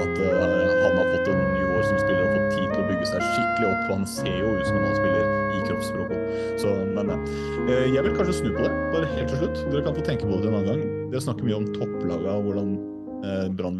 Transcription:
0.00 1.24 F2 soft
0.00 1.30 C3 soft
0.00 0.14 F3 soft
0.00 0.62 C4 soft
0.00 0.33 G#4 medium
0.32 1.10 D#4 soft
0.32 1.28 C5 medium
0.82 1.28 C4 soft
1.26 4.14 C#2 soft
1.26 2.72 C#5 medium
1.76 2.53 G#2 soft
2.23 3.01 G#3 soft
2.71 3.50 A#3 soft
2.71 3.19 D#5 medium
3.20 3.98 F4 soft
3.20 3.89 F5 medium
3.69 4.17 A#3 soft
4.17 7.04 C#2 soft
4.17 6.06 C#5 medium
4.66 5.43 G#2 soft
5.13 5.91 G#3 soft
5.61 6.40 A#3 soft
6.09 6.89 E4 soft
6.09 7.09 A#4 medium
6.59 7.08 A#3 soft
7.07 8.03 D2 soft
7.07 8.57 G#4 medium
7.57 8.02 B3 soft
7.57 8.02 F4 soft
8.05 9.06 D#2 soft
8.56 9.06 C4 soft
8.56 9.06 D#4 soft
8.56 9.11 C#5 medium
9.10 10.19 D#2 soft
9.10 9.95 C5 medium
9.66 10.19 C#4 soft
9.66 10.19 F4 soft
9.93 10.21 A#4 soft
10.22 13.52 G#2 soft
10.22 11.04 A#4 medium
10.80 11.71 D#3 soft
11.37 12.27 G#3 soft
11.37 13.02 G#4 soft
11.94 12.83 C4 soft
12.49 13.40 D#4 soft
13.07 13.52 C4 soft

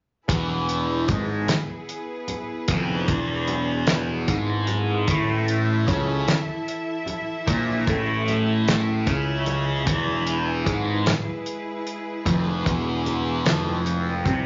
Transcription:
0.28 1.04 E1 medium
0.28 1.07 E2 medium
0.28 1.07 E3 loud
0.28 5.03 B3 medium
0.28 14.46 E4 medium
0.28 5.04 G#4 medium
0.28 5.03 B4 medium
0.28 kick loud
0.28 closed hi-hat medium
0.28 high conga medium
0.28 low conga soft
0.48 low conga medium
0.69 closed hi-hat medium
1.08 1.46 G#1 medium
1.08 1.47 G#2 medium
1.08 1.48 G#3 loud
1.08 kick loud
1.08 closed hi-hat medium
1.08 low conga medium
1.47 snare loud
1.47 closed hi-hat loud
1.47 high conga medium
1.67 low conga medium
1.89 closed hi-hat medium
2.28 closed hi-hat medium
2.28 low conga medium
2.68 3.05 F1 loud
2.68 3.08 F2 loud
2.68 3.08 F3 loud
2.68 kick loud
2.68 closed hi-hat loud
2.68 high conga loud
2.68 low conga soft
2.88 low conga medium
3.08 4.24 E1 medium
3.08 4.27 E2 medium
3.08 4.28 E3 loud
3.08 kick loud
3.08 closed hi-hat medium
3.47 closed hi-hat medium
3.47 low conga medium
3.87 snare loud
3.87 closed hi-hat medium
3.87 high conga loud
4.08 low conga medium
4.28 5.04 G#1 medium
4.28 5.07 G#2 medium
4.28 5.07 G#3 loud
4.28 kick medium
4.28 closed hi-hat medium
4.67 closed hi-hat medium
4.67 low conga medium
5.08 5.83 A1 loud
5.08 5.87 A2 loud
5.08 9.84 E3 medium
5.08 5.87 A3 loud
5.08 7.46 A4 medium
5.08 9.83 E5 medium
5.08 kick loud
5.08 closed hi-hat medium
5.08 high conga loud
5.08 low conga soft
5.27 low conga medium
5.48 closed hi-hat medium
5.87 6.25 C#2 loud
5.87 6.26 C#3 medium
5.87 6.27 C#4 loud
5.87 kick loud
5.87 closed hi-hat medium
5.87 low conga loud
6.28 snare loud
6.28 closed hi-hat medium
6.28 high conga medium
6.46 low conga medium
6.68 closed hi-hat medium
7.06 closed hi-hat medium
7.06 low conga medium
7.46 7.84 A#1 loud
7.46 7.86 A#2 medium
7.46 7.86 A#3 loud
7.46 14.46 G#4 medium
7.46 kick loud
7.46 closed hi-hat medium
7.46 high conga medium
7.46 low conga soft
7.68 low conga medium
7.87 9.03 A1 medium
7.87 9.06 A2 medium
7.87 9.07 A3 loud
7.87 kick loud
7.87 closed hi-hat medium
8.28 closed hi-hat medium
8.28 low conga medium
8.68 snare loud
8.68 closed hi-hat medium
8.68 high conga medium
8.68 low conga soft
8.88 low conga medium
9.06 9.83 C#2 medium
9.06 9.85 C#3 medium
9.06 9.85 C#4 loud
9.06 kick loud
9.06 closed hi-hat medium
9.46 closed hi-hat medium
9.46 low conga medium
9.85 10.62 E1 medium
9.85 10.65 E2 medium
9.85 10.65 E3 loud
9.85 14.46 G#3 medium
9.85 kick medium
9.85 closed hi-hat medium
9.85 high conga loud
9.85 low conga soft
9.89 14.46 B4 medium
10.06 low conga medium
10.27 closed hi-hat medium
10.66 11.03 G#1 medium
10.66 11.05 G#2 medium
10.66 11.05 G#3 loud
10.66 kick loud
10.66 closed hi-hat medium
10.66 low conga medium
11.06 snare loud
11.06 closed hi-hat medium
11.06 high conga loud
11.25 low conga medium
11.46 closed hi-hat medium
11.87 closed hi-hat medium
12.25 12.63 F1 medium
12.25 12.64 F2 loud
12.25 12.64 F3 loud
12.25 kick loud
12.25 closed hi-hat medium
12.25 high conga loud
12.25 low conga soft
12.46 low conga medium
12.65 13.41 E1 medium
12.65 13.44 E2 medium
12.65 13.44 E3 loud
12.65 kick loud
12.65 closed hi-hat medium
13.06 closed hi-hat medium
13.06 low conga medium
13.46 14.21 F1 medium
13.46 14.24 F2 medium
13.46 14.24 F3 loud
13.46 snare loud
13.46 closed hi-hat medium
13.46 high conga loud
13.67 low conga medium
13.86 closed hi-hat medium
14.26 14.46 C2 medium
14.26 14.46 C3 loud
14.26 14.46 C4 loud
14.26 kick medium
14.26 closed hi-hat medium
14.26 low conga loud

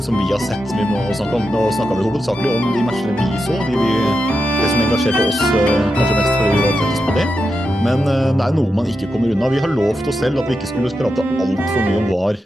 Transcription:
0.00 0.11 C2 medium
0.11 0.37 G3 soft
0.11 0.20 C4 medium
0.11 0.38 C4 soft
0.11 0.38 E4 medium
0.11 0.38 C6 medium
0.39 0.66 G3 medium
0.39 0.47 B3 medium
0.39 0.66 C4 medium
0.39 0.66 E4 medium
0.39 0.45 B5 medium
0.52 0.69 G3 medium
0.52 0.58 G5 medium
0.67 0.94 G3 medium
0.67 0.96 A3 medium
0.67 0.94 C4 soft
0.67 0.94 E4 medium
0.67 0.97 A5 medium
0.96 1.24 C2 medium
0.96 1.02 G3 medium
0.96 1.10 G5 loud
1.10 1.17 E3 medium
1.10 1.16 E5 medium
1.23 1.38 F3 medium
1.23 1.50 A3 medium
1.23 1.50 D4 medium
1.23 1.50 F4 medium
1.23 1.37 F5 medium
1.37 1.52 G3 medium
1.37 1.49 G5 medium
1.50 2.07 A3 medium
1.50 1.78 A3 medium
1.50 1.78 D4 medium
1.50 2.05 A5 medium
1.54 1.78 F4 medium
1.81 2.06 A3 medium
1.81 2.06 D4 medium
1.81 2.06 F4 medium
2.09 2.36 B1 medium
2.34 2.61 G3 medium
2.34 2.64 D4 medium
2.34 2.61 F4 medium
2.34 2.64 D6 medium
2.38 2.62 G4 medium
2.62 2.89 G3 medium
2.62 2.76 C4 medium
2.62 2.89 F4 medium
2.62 2.90 G4 medium
2.62 2.78 C6 loud
2.77 2.91 A3 medium
2.77 2.89 A5 loud
2.89 3.16 G3 medium
2.89 3.20 B3 medium
2.89 3.16 F4 medium
2.89 3.17 G4 medium
2.89 2.97 B5 medium
3.17 3.46 C2 medium
3.17 3.35 A3 medium
3.17 3.23 A5 loud
3.32 3.47 F3 medium
3.32 3.47 F5 medium
3.46 3.72 G3 medium
3.46 3.62 G3 medium
3.46 3.72 E4 medium
3.46 3.72 G4 medium
3.46 3.59 G5 loud
3.60 3.74 B3 medium
3.60 3.66 B5 loud
3.73 4.00 G3 medium
3.73 4.32 C4 loud
3.73 4.00 E4 medium
3.73 4.00 G4 medium
3.73 4.30 C6 loud
4.02 4.28 G3 medium
4.02 4.28 E4 medium
4.02 4.28 G4 medium
4.28 4.57 D2 medium
4.28 5.13 D4 loud
4.28 5.10 D6 loud
4.58 4.83 B3 medium
4.58 4.83 F4 medium
4.58 4.83 G4 medium
4.86 5.13 E2 loud
5.11 5.39 C4 medium
5.11 5.39 E4 medium
5.11 5.21 G4 loud
5.11 5.38 G6 loud
5.15 5.39 G4 medium
5.39 5.68 D2 medium
5.39 5.69 F4 loud
5.39 5.47 F6 loud
5.66 5.95 D4 loud
5.66 5.93 D4 medium
5.66 5.94 F4 medium
5.66 5.94 B4 medium
5.66 5.74 D6 loud
5.95 6.24 C2 loud
5.95 6.54 E4 loud
5.95 6.50 E6 loud
6.24 6.50 E4 medium
6.24 6.50 G4 medium
6.24 6.50 C5 medium
6.51 6.79 A1 medium
6.51 6.81 D4 loud
6.51 6.82 D6 loud
6.80 7.09 C4 medium
6.80 7.06 E4 medium
6.80 7.06 A4 medium
6.80 7.06 C5 medium
6.80 7.10 C6 loud
7.08 7.36 F2 medium
7.08 7.17 B3 medium
7.08 7.39 B5 loud
7.37 7.52 A3 medium
7.37 7.63 D4 medium
7.37 7.63 A4 medium
7.37 7.63 D5 medium
7.37 7.51 A5 loud
7.52 7.68 F3 medium
7.52 7.67 F5 medium
7.65 7.94 G2 medium
7.65 8.24 G3 medium
7.65 8.23 G5 medium
7.95 8.21 D4 medium
7.95 8.21 C5 medium
7.95 8.21 D5 medium
8.23 8.51 G2 medium
8.52 8.78 D4 medium
8.52 8.78 B4 soft
8.52 8.78 D5 medium
8.80 9.08 C2 soft
8.80 9.33 C4 medium
8.80 9.33 E5 soft
9.08 9.34 E4 soft
9.08 9.34 G4 soft
9.08 9.35 C5 soft
9.36 9.61 E4 soft
9.36 9.62 G4 soft
9.36 9.78 G4 medium
9.36 9.62 C5 soft
9.36 9.94 E5 soft
9.64 9.89 E4 soft
9.64 9.89 G4 soft
9.64 9.90 C5 soft
9.79 9.92 E4 medium
9.92 10.19 D2 medium
9.92 10.33 F4 medium
9.92 10.47 B4 medium
10.19 10.44 D4 soft
10.19 10.44 G4 soft
10.19 10.45 B4 soft
10.35 10.50 E4 medium
10.46 10.72 D4 soft
10.46 10.90 D4 medium
10.46 10.72 G4 medium
10.46 11.04 B4 medium
10.46 10.72 B4 medium
10.75 11.00 D4 medium
10.75 11.00 G4 soft
10.75 11.00 B4 medium
10.91 11.05 B3 medium
11.02 11.29 E2 medium
11.02 11.58 C4 medium
11.02 11.57 C5 medium
11.30 11.56 C4 soft
11.30 11.56 G4 soft
11.30 11.56 C5 medium
11.57 11.86 F2 medium
11.57 11.88 G4 loud
11.57 12.12 C5 medium
11.87 12.12 C4 soft
11.87 12.12 F4 medium
11.87 12.12 A4 soft
11.87 12.12 D5 medium

